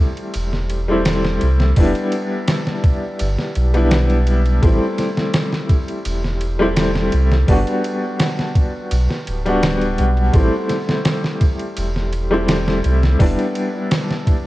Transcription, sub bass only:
0.35 E1
1.42 C2
1.77 E1
3.21 G1
3.57 B1
4.63 A1
6.06 E1
7.14 C2
7.49 G1
8.92 B1
9.28 D1
10.00 B1
10.34 A1
11.78 E1
12.85 C2
13.20 E1

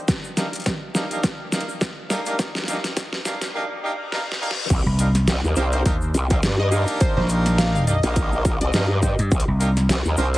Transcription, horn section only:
0.37 A#3 D4 D#4 G4 A#4
0.95 A#3 D4 D#4 G4 A#4
1.11 A#3 D4 D#4 G4 A#4
1.52 A#3 D4 D#4 G4 A#4
2.10 A#3 D4 D#4 G4 A#4
2.26 A#3 D4 D#4 G4 A#4
2.68 A#3 D4 D#4 G4 A#4
3.26 A#3 D4 D#4 G4 A#4
3.55 A#3 D4 D#4 G4 A#4
3.83 A#3 D4 D#4 G4 A#4
4.12 A#3 D4 D#4 G4 A#4
4.41 A#3 D4 D#4 G4 A#4
4.99 A#3 D4 D#4 G4 A#4
5.56 A#3 D4 D#4 G4 A#4
5.73 A#3 D4 D#4 G4 A#4
5.85 A#3 D4 D#4 G4 A#4
6.30 A#3 D4 D#4 G4 A#4
6.72 A#3 D4 D#4 G4 A#4
7.29 A#3 D4 D#4 G4 A#4
7.87 A#3 D4 D#4 G4 A#4
8.03 A#3 D4 D#4 G4 A#4
8.45 A#3 D4 D#4 G4 A#4
8.74 A#3 D4 D#4 G4 A#4
9.02 C4 D4 D#4 G4 C5
9.60 A#3 D4 D#4 G4 A#4
10.18 A#3 D4 D#4 G4 A#4
10.34 A#3 D4 D#4 G4 A#4

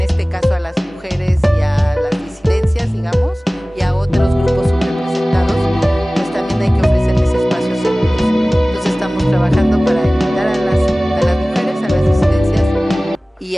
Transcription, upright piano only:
Already playing: B4
0.42 C5
1.44 D5
1.96 B4
2.46 A4
3.12 B4
4.46 B4
5.83 D5
6.84 D#5
7.34 B4
7.85 A4
8.52 B4
9.86 B4
11.21 C5
12.22 D5
12.75 B4

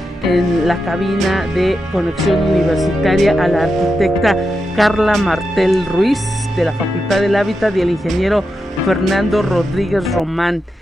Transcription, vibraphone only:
2.28 D#4 G4 A#4 D#5
2.94 C#4 G4 A#4 C#5
3.25 D#4 G4 A#4 D#5
3.59 F4 A#4 C#5 F5
10.12 F4 B4 D5 F5

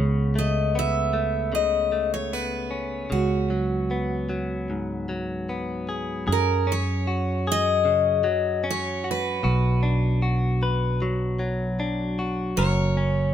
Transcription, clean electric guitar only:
Already playing: C#3 B3
0.35 A3
0.75 B3
1.13 A3
1.52 C#3
1.92 A3
2.33 B3
2.71 C#4
3.10 C#3
3.50 F#3
3.91 B3
4.29 F#3
4.70 G#2
5.09 F#3
5.49 B3
5.89 G#4
6.27 F#2 G#4
6.67 C#4
7.07 F#4
7.47 G#4
7.85 C#3
8.24 F#3
8.64 C#4
9.04 F#4
9.43 B2 F#4
9.83 D4
10.22 F#4
10.63 B4
11.02 F#3
11.39 F#3
11.80 D4
12.19 F#4
12.58 F#2 A#4
12.97 C#4

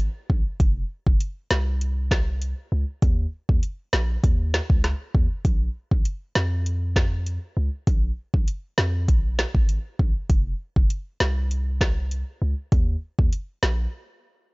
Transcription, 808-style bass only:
0.30 A#1
0.60 F1
1.07 F1
1.51 C2
2.72 C#2
3.02 D#2
3.49 D#2
3.93 A#1
4.24 D#2
4.70 C#2
5.15 D#2
5.45 A#1
5.91 A#1
6.36 F2
7.57 C#2
7.87 A#1
8.34 A#1
8.78 F2
9.08 A#1
9.55 G#1
9.99 A#1
10.30 F1
10.76 F1
11.21 C2
12.42 C#2
12.72 D#2
13.19 D#2
13.63 A#1

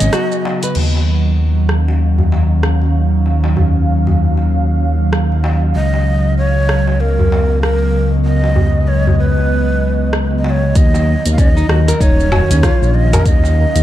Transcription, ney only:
Already playing: D#5
5.76 D#5
6.38 C#5
7.00 A#4
7.63 A#4
8.25 D#5
8.88 C#5
9.19 B4
10.38 D#5
10.45 D#5
10.50 C#5
10.77 D#5
11.32 F5
11.39 D#5
12.01 C#5
12.95 D#5
13.26 D#5

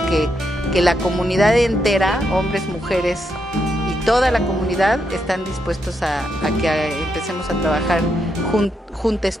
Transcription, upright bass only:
0.03 C2
1.00 muted upright bass stroke
1.12 C2
2.20 D#2
3.17 muted upright bass stroke
3.30 A#1
4.25 muted upright bass stroke
4.38 D#2
5.34 muted upright bass stroke
5.45 C2
6.55 F2
7.62 F2

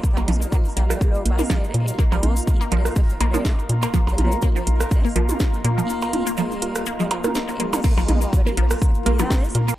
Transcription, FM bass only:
0.17 A#1
0.28 A#1
0.77 A#1
1.25 A#1
1.74 A#2
2.12 A#1
2.23 A#1
2.72 A#1
3.21 A#1
3.69 A#2
4.07 A#1
4.18 A#1
4.67 A#1
5.16 A#1
5.64 A#2
7.98 A#1
8.09 A#1
8.57 A#1
9.06 A#1
9.55 A#2

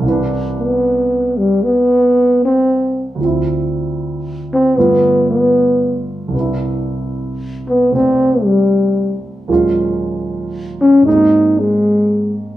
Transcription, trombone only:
0.59 B3
1.37 G3
1.63 B3
2.45 C4
4.54 C4
4.77 B3
5.31 B3
7.68 B3
7.94 C4
8.43 G3
10.81 C#4
11.06 D#4
11.59 G#3

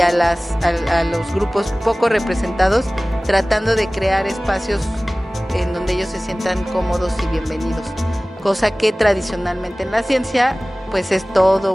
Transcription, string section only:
Already playing: G3 D4 A4 B4
1.92 C3 E4
4.02 D3 A3
6.12 B4 C5
8.24 A3 E4 B4 C5

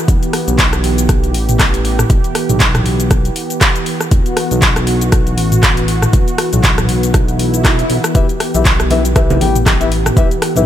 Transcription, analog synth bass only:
0.08 E1
0.48 B1
1.34 A1
2.10 E1
2.49 B1
4.12 E1
4.51 B1
5.38 A1
6.13 E1
6.53 B1
7.14 B1
7.90 B1
8.15 E1
8.55 B1
9.41 A1
10.17 E1
10.56 B1

